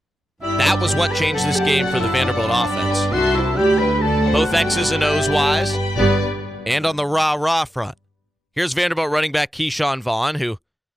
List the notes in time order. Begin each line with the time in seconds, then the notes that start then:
0.41 G1 G2 E4 G4 D5 E5 B5
0.65 D4 B4 D5 G5
0.87 G4 D5 G5 B5
1.11 B4 G5 B5
1.33 F#1 F#2 A4 D5 F#5 A5
1.56 G4 D5 F#5 G5 A5
1.78 F#4 A4 D5 F#5
2.00 E4 C5 E5 F#5 A5
2.15 E4
2.22 D4 A4 D5 F#5
2.46 C5 F#5 A5
2.68 G1 G2 G4 D5 B5
2.90 B4 G5
3.12 C2 F#4 A4 E5 F#5 C6
3.35 E4 C5 E5 A5
3.57 D2 G4 D5 G5 B5
3.79 B4 G5 B5
4.02 A4 D5 A5
4.25 C5 F#5
4.39 F#4 F#5
4.50 G1 G2 F#4 G4 D5 F#5 G5
4.75 B4 D5 G5
5.00 G4 D5 E5 G5
5.24 B4 D5 G5
5.48 G4 D5 G5
5.73 B4 G5 B5
5.97 G1 G2 B3 G4 B4 D5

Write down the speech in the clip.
That was what changed this game for the Vanderbilt offense. Both X's and O's wise, and on the rah rah front. Here's Vanderbilt running back Ke'Shawn Vaughn, who